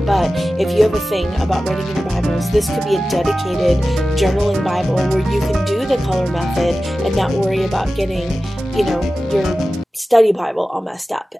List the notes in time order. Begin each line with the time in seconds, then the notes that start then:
Already playing: C2
0.06 D#3 D#4 D#5 F5, high conga, low conga
0.21 F2 D#5, high conga, short guiro
0.34 C3 C4 C5, high conga, short guiro
0.50 high conga, long guiro
0.64 F3 F4 F5, high conga
0.80 high conga, short guiro
0.92 E2 D4 D5 D6, short guiro
1.09 high conga, long guiro
1.22 E2 G#3 G#4 G#5, high conga
1.36 D#2, high conga, short guiro
1.52 A#3 A#4 A#5, high conga, short guiro
1.66 D3 D4 D5, high conga, long guiro, maracas
1.81 high conga, maracas
1.95 G3 G4 G5, high conga, short guiro, maracas
2.09 A#1, short guiro, maracas
2.23 D3 D4 D5 F5, high conga, low conga, long guiro, maracas
2.38 G3 G4 G5, high conga, maracas
2.52 D2, high conga, short guiro, maracas
2.67 D3 D4 D5 G5, high conga, short guiro, maracas
2.81 G#5, high conga, long guiro, maracas
2.94 G#3 G#4 F5 G#5, high conga, maracas
3.10 E5, high conga, short guiro, maracas
3.24 G1 D#4 D#5 G5 D#6, high conga, short guiro, maracas
3.38 F5, high conga, long guiro, maracas
3.53 A#1 G3 G4 D#5 G5, high conga, maracas
3.66 C2 C#5, high conga, short guiro, maracas
3.80 A#3 A#4 B4 A#5, high conga, short guiro, maracas
3.96 D#3 D#4 A#4 D#5, high conga, long guiro, maracas
4.11 high conga, maracas
4.24 G3 G4 F5 G5, high conga, short guiro, maracas
4.39 G2 D5, short guiro, maracas
4.53 D#3 D#4 D#5, high conga, low conga, long guiro, maracas
4.68 G3 G4 G5, high conga, maracas
4.82 C2, high conga, short guiro, maracas
4.97 D#3 D#4 D#5, high conga, short guiro, maracas
5.11 high conga, long guiro, maracas
5.25 A#3 A#4 A#5, high conga, maracas
5.39 D#5, high conga, short guiro, maracas
5.53 G2 D#4 D5 D#5 D#6, high conga, short guiro, maracas
5.68 high conga, long guiro, maracas
5.82 D2 G3 G4 G5, high conga, maracas
5.97 C2, high conga, short guiro, maracas
6.12 A#3 A#4 A#5, short guiro, maracas
6.26 D#3 D#4, high conga, long guiro, maracas
6.41 A#2 G5, high conga, maracas
6.53 A#2 G3 G4 F5, high conga, short guiro, maracas
6.68 D#2 F2 D5, short guiro, maracas
6.82 D#2 D#3 D#4 C5, high conga, long guiro, maracas
6.97 D2 G3 G4 A#4, high conga, maracas
7.12 A#1 D#2 C5, high conga, short guiro, maracas
7.26 F2 C#3 C#4 C#5, high conga, short guiro, maracas
7.42 high conga, long guiro, maracas
7.56 G#3 G#4, high conga
7.71 high conga, short guiro, maracas
7.85 A1 C#4 C#5, high conga, short guiro, maracas
8.00 high conga, long guiro, maracas
8.14 A1 E3 E4, high conga
8.29 G#1, high conga, short guiro, maracas
8.44 G3 G4, high conga, short guiro, maracas
8.57 C3 C4, high conga, long guiro, maracas
8.72 A#2 G5, high conga, maracas
8.86 G#2 D#3 D#4 F5, high conga, short guiro, maracas
9.00 D#2 F2 D5, high conga, short guiro, maracas
9.14 D#2 C3 C4 C5, high conga, long guiro, maracas
9.29 F2 D#3 D#4 D5, high conga, maracas
9.44 F2 G2 D#5, high conga, short guiro, maracas
9.58 G#2 C3 C4 F5, high conga, short guiro, maracas
9.73 high conga, long guiro, maracas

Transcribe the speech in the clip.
But if you have a thing about writing in your Bibles, this could be a dedicated journaling Bible where you can do the color method and not worry about getting, you know, your study Bible all messed up.